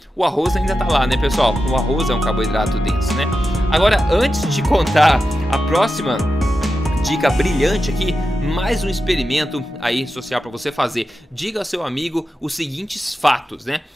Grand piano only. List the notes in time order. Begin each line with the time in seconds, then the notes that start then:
0.46 G#5
1.12 A#5
1.34 G#5
1.56 A#5
2.00 C#6
2.22 D#6
2.88 D#6
3.10 C#6
3.32 D#6
3.77 F6
3.99 G#5
4.65 A#5
4.87 G#5
5.09 B5
5.53 C#6
5.75 D#6
6.41 C#6
6.86 A#5
7.07 G#5
7.29 F#5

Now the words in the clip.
o arroz ainda tá lá, né, pessoal? O arroz é um carboidrato denso, né? Agora, antes de contar a próxima dica brilhante aqui, mais um experimento aí social para você fazer. Diga ao seu amigo os seguintes fatos, né?